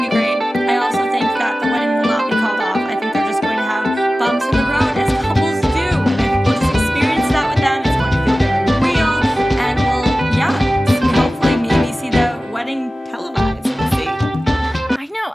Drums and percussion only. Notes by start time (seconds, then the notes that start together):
4.53 kick, snare, shekere
4.80 snare, shekere
5.08 kick, snare, shekere
5.36 low conga, shekere
5.63 kick, snare, shekere
5.91 high conga, shekere
6.06 snare
6.19 kick, snare, shekere
6.45 snare, low conga, shekere
6.61 snare, high conga, shekere
6.73 kick, shekere
7.01 snare, shekere
7.17 snare
7.29 kick, snare, shekere
7.56 low conga, shekere
7.85 kick, snare, shekere
7.99 high conga
8.12 high conga, shekere
8.27 snare
8.40 kick, snare, shekere
8.67 snare, low conga, shekere
8.81 snare, high conga, shekere
8.95 kick, snare, shekere
9.22 snare, shekere
9.38 snare
9.50 kick, snare, shekere
9.78 snare, low conga, shekere
10.06 kick, snare, shekere
10.21 high conga
10.32 high conga, shekere
10.49 snare
10.60 kick, snare, shekere
10.88 snare, low conga, shekere
11.03 snare, high conga, shekere
11.15 kick, snare, high conga, shekere
11.43 kick, snare, high conga, shekere
11.70 kick, snare, high conga, shekere
12.12 kick, snare, high conga, shekere
13.37 kick, shekere
13.65 snare, shekere
13.80 snare, high conga
13.91 kick, snare, shekere
14.19 low conga, shekere
14.34 high conga
14.47 kick, snare, shekere
14.62 snare
14.74 high conga, shekere
14.90 snare